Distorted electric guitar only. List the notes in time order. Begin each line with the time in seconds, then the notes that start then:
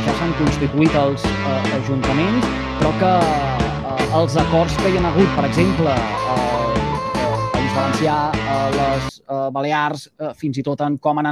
0.09 C3
0.47 D3
0.69 muted distorted electric guitar stroke
0.78 muted distorted electric guitar stroke
0.88 C3
0.98 A2
1.24 G3
1.65 A3
1.74 A2
2.03 A2
2.44 C3
2.81 A2
3.21 C3
3.59 D3
3.79 muted distorted electric guitar stroke
3.89 muted distorted electric guitar stroke
3.97 C3
4.06 A2
4.37 E3
4.67 D3
4.75 C3
4.97 G2
5.17 C3
5.37 A2
5.57 C3
5.77 E3
5.86 G3
5.95 A2
6.36 C3
6.76 D3
6.97 muted distorted electric guitar stroke
7.06 muted distorted electric guitar stroke
7.16 C3
7.26 A2
7.55 G3
7.94 A3
8.05 A2
8.33 A2
8.72 C3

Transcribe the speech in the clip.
ja s'han constituït els eh, ajuntaments, però que eh, els acords que hi ha hagut, per exemple, al eh, País Valencià, a les eh, Balears, eh, fins i tot en com han